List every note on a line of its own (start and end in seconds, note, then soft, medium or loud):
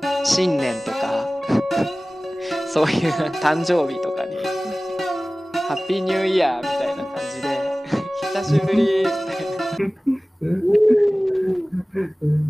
0.02 0.61 C#4 medium
0.32 0.58 C#5 soft
0.59 0.88 B3 medium
0.87 1.38 C#4 medium
1.43 1.68 C#5 soft
1.71 1.94 E4 medium
1.94 2.48 F#4 medium
2.24 2.50 C#5 soft
2.51 2.77 E4 medium
2.77 3.04 F#4 medium
3.05 3.33 E4 medium
3.33 4.11 F#4 medium
3.62 3.87 C#5 soft
3.89 4.14 C#5 soft
4.17 4.42 C#5 soft
4.44 4.98 F#4 medium
4.71 4.96 C#5 soft
4.99 5.14 F4 medium
5.14 5.53 E4 medium
5.54 5.69 F4 medium
5.69 6.08 F#4 medium
5.79 6.04 C#5 soft
6.09 6.62 E4 medium
6.63 7.17 C#4 medium
6.88 7.13 C#5 soft
7.16 7.43 B3 medium
7.43 7.92 C#4 medium
7.96 8.21 C#5 soft
8.22 9.04 F#4 loud
8.48 8.74 C#5 soft
8.76 9.01 C#5 soft
9.04 9.31 E4 medium
9.29 9.58 F#4 medium
9.29 9.55 C#5 soft
9.59 9.78 E4 medium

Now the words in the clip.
新年とかそういう誕生日とかに「ハッピーニューイヤー」みたいな感じで「久しぶり」みたいな